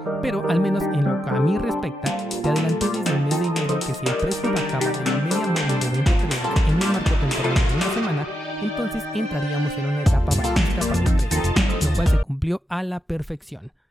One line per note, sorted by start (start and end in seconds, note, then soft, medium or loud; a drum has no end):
0.00 1.04 D#3 medium
0.06 0.41 G3 medium
0.06 0.41 D4 medium
0.06 0.41 D#4 medium
0.06 0.41 A#4 medium
0.06 1.05 D5 medium
0.06 2.04 G5 medium
0.43 0.78 G3 medium
0.43 0.78 D4 medium
0.43 0.78 D#4 medium
0.43 0.78 A#4 loud
0.80 0.91 G3 medium
0.80 0.91 D4 medium
0.80 0.91 D#4 medium
0.80 0.91 G4 loud
1.06 1.16 G3 medium
1.06 1.16 C4 medium
1.06 1.16 D4 medium
1.06 2.05 D4 medium
1.06 1.16 A4 loud
1.06 2.05 C5 medium
1.30 1.66 G3 medium
1.30 1.66 C4 medium
1.30 1.66 D4 medium
1.30 1.66 A4 loud
1.69 1.78 G3 medium
1.69 1.78 C4 medium
1.69 1.79 D4 medium
1.69 1.79 A4 medium
2.06 2.14 G2 loud
2.06 2.41 G3 medium
2.06 2.41 A#3 medium
2.06 3.05 A#3 medium
2.06 4.04 F4 medium
2.06 2.41 F4 medium
2.06 2.41 A4 medium
2.06 4.04 A5 medium
2.06 snare soft
2.06 closed hi-hat medium
2.06 riser medium
2.19 closed hi-hat soft
2.31 2.39 G2 medium
2.31 open hi-hat loud
2.44 2.78 G3 medium
2.44 2.78 A#3 medium
2.44 2.78 F4 medium
2.44 2.78 A4 loud
2.44 closed hi-hat soft
2.56 snare soft
2.56 closed hi-hat medium
2.69 closed hi-hat soft
2.81 2.91 G3 medium
2.81 2.91 A#3 medium
2.81 2.91 F4 medium
2.81 2.92 G4 loud
2.81 open hi-hat medium
2.94 3.19 F2 loud
2.94 closed hi-hat medium
3.06 3.16 F3 loud
3.06 3.16 C4 medium
3.06 3.16 D#4 medium
3.06 3.17 A4 loud
3.06 4.05 D#5 medium
3.06 snare medium
3.06 closed hi-hat medium
3.19 3.29 D#2 soft
3.31 3.39 D#2 medium
3.31 3.66 F3 medium
3.31 3.66 C4 medium
3.31 3.66 D#4 medium
3.31 3.66 A4 loud
3.31 open hi-hat loud
3.44 3.52 F1 loud
3.44 closed hi-hat soft
3.56 snare medium
3.56 closed hi-hat medium
3.69 3.78 F3 medium
3.69 3.78 C4 medium
3.69 3.79 D#4 medium
3.69 3.79 A4 medium
3.69 closed hi-hat medium
3.81 3.96 D#2 medium
3.81 open hi-hat medium
3.94 4.02 F1 loud
3.94 closed hi-hat soft
4.06 4.14 D#2 loud
4.06 5.05 D#3 medium
4.06 4.41 G3 medium
4.06 4.41 D4 medium
4.06 4.41 D#4 medium
4.06 4.41 A#4 medium
4.06 5.05 D5 medium
4.06 6.04 G5 medium
4.06 snare medium
4.06 closed hi-hat medium
4.19 4.29 D#2 soft
4.19 closed hi-hat soft
4.31 4.39 D#2 medium
4.31 open hi-hat loud
4.43 4.78 G3 medium
4.43 4.78 D4 medium
4.43 4.78 D#4 medium
4.43 4.78 A#4 loud
4.43 closed hi-hat soft
4.56 snare medium
4.56 closed hi-hat medium
4.69 closed hi-hat soft
4.80 4.91 G3 medium
4.80 4.91 D4 medium
4.80 4.91 D#4 medium
4.80 4.91 G4 loud
4.80 open hi-hat loud
4.94 5.18 D2 loud
4.94 closed hi-hat medium
5.06 5.16 G3 medium
5.06 5.16 C4 medium
5.06 5.16 D4 medium
5.06 6.05 D4 medium
5.06 5.16 A4 loud
5.06 6.05 C5 medium
5.06 snare medium
5.06 closed hi-hat medium
5.19 5.29 C2 soft
5.30 5.39 C2 loud
5.30 5.66 G3 medium
5.30 5.66 C4 medium
5.30 5.66 D4 medium
5.30 5.66 A4 loud
5.30 open hi-hat loud
5.44 5.52 D1 loud
5.44 closed hi-hat soft
5.56 snare medium
5.56 closed hi-hat medium
5.69 5.78 G3 medium
5.69 5.79 C4 medium
5.69 5.79 D4 medium
5.69 5.79 A4 loud
5.69 closed hi-hat medium
5.81 5.96 C2 medium
5.81 open hi-hat loud
5.94 6.02 D1 loud
5.94 closed hi-hat soft
6.06 6.14 G2 loud
6.06 6.41 G3 medium
6.06 6.41 A#3 medium
6.06 7.05 A#3 medium
6.06 7.04 F4 medium
6.06 6.41 F4 medium
6.06 6.41 A4 medium
6.06 8.04 A5 medium
6.06 kick loud
6.06 snare medium
6.06 closed hi-hat medium
6.19 closed hi-hat soft
6.31 6.39 G2 medium
6.31 snare medium
6.31 open hi-hat loud
6.44 6.78 G3 medium
6.44 6.78 A#3 medium
6.44 6.78 F4 medium
6.44 6.79 A4 loud
6.44 closed hi-hat soft
6.56 kick loud
6.56 snare medium
6.56 closed hi-hat medium
6.69 closed hi-hat soft
6.80 6.91 G3 medium
6.80 6.91 A#3 medium
6.80 6.91 F4 medium
6.80 6.91 G4 loud
6.80 snare medium
6.80 open hi-hat loud
6.94 7.18 F2 loud
6.94 closed hi-hat medium
7.05 7.41 G3 medium
7.05 7.41 A3 medium
7.05 8.05 F4 medium
7.05 7.41 F4 medium
7.05 7.41 A4 medium
7.05 8.05 D#5 medium
7.05 kick loud
7.05 snare medium
7.05 closed hi-hat medium
7.19 7.29 D#2 soft
7.31 7.39 D#2 loud
7.31 snare medium
7.31 open hi-hat loud
7.43 7.78 G3 medium
7.43 7.78 A3 medium
7.43 7.78 F4 medium
7.43 7.78 A4 loud
7.43 closed hi-hat soft
7.56 kick loud
7.56 snare medium
7.56 closed hi-hat medium
7.69 closed hi-hat medium
7.80 7.95 D#2 medium
7.80 7.91 G3 medium
7.80 7.91 A3 medium
7.80 7.91 F4 medium
7.80 7.91 G4 loud
7.80 snare medium
7.80 open hi-hat medium
7.94 8.01 F1 loud
7.94 closed hi-hat soft
8.06 9.05 D#4 medium
8.06 9.05 D5 medium
8.06 10.04 G5 medium
9.07 10.05 D4 medium
9.07 10.06 C5 medium
10.06 10.14 G2 loud
10.06 10.41 G3 medium
10.06 10.41 A#3 medium
10.06 11.05 A#3 medium
10.06 10.41 F4 medium
10.06 12.04 F4 medium
10.06 10.41 A4 medium
10.06 12.04 A5 medium
10.06 kick loud
10.06 closed hi-hat medium
10.06 sub drop medium
10.06 shaker soft
10.31 10.39 G2 medium
10.31 open hi-hat loud
10.31 shaker medium
10.43 10.78 G3 medium
10.43 10.78 A#3 medium
10.43 10.78 F4 medium
10.43 10.78 A4 loud
10.43 closed hi-hat medium
10.43 shaker soft
10.56 kick loud
10.56 snare loud
10.56 closed hi-hat medium
10.56 shaker soft
10.70 shaker soft
10.80 10.92 F2 soft
10.80 10.91 G3 loud
10.80 10.91 A#3 medium
10.80 10.91 F4 medium
10.80 10.91 G4 loud
10.80 open hi-hat medium
10.80 shaker medium
10.94 11.18 F2 loud
10.94 closed hi-hat medium
10.94 shaker soft
11.05 11.16 F3 loud
11.05 11.16 C4 medium
11.05 11.16 D#4 medium
11.05 11.16 A4 loud
11.05 12.05 D#5 medium
11.05 kick loud
11.05 closed hi-hat medium
11.05 shaker soft
11.19 11.29 D#2 soft
11.19 closed hi-hat medium
11.19 shaker soft
11.31 11.39 D#2 loud
11.31 11.66 F3 medium
11.31 11.66 C4 medium
11.31 11.66 D#4 medium
11.31 11.66 A4 loud
11.31 open hi-hat loud
11.31 shaker medium
11.44 11.52 F1 loud
11.44 closed hi-hat medium
11.44 shaker soft
11.56 kick loud
11.56 snare loud
11.56 closed hi-hat medium
11.56 shaker soft
11.68 11.78 F3 medium
11.68 11.78 C4 medium
11.68 11.78 D#4 medium
11.68 11.79 A4 loud
11.68 shaker soft
11.81 11.96 D#2 medium
11.81 open hi-hat medium
11.81 shaker medium
11.94 12.02 F1 loud
11.94 shaker soft
12.06 12.14 D#2 loud
12.06 12.23 D#3 medium
12.06 12.23 G3 medium
12.06 12.23 D4 medium
12.06 12.23 D#4 medium
12.06 12.23 A#4 medium
12.06 12.23 D5 medium
12.06 12.23 G5 medium
12.06 kick loud
12.06 closed hi-hat medium
12.06 shaker soft
12.19 12.23 D#2 soft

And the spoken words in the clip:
Pero al menos en lo que a mí respecta, te adelanté desde el mes de enero que si el precio bajaba de la media móvil de 20 periodos en un marco temporal de una semana, entonces entraríamos en una etapa bajista para el precio, lo cual se cumplió a la perfección.